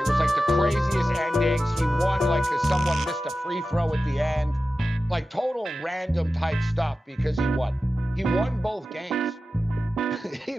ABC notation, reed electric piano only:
X:1
M:4/4
L:1/8
Q:1/4=70
K:Am
V:1 name="Reed electric piano"
z [FBd] z [FBd] z [FBd] z [FBd] | z8 | z8 |]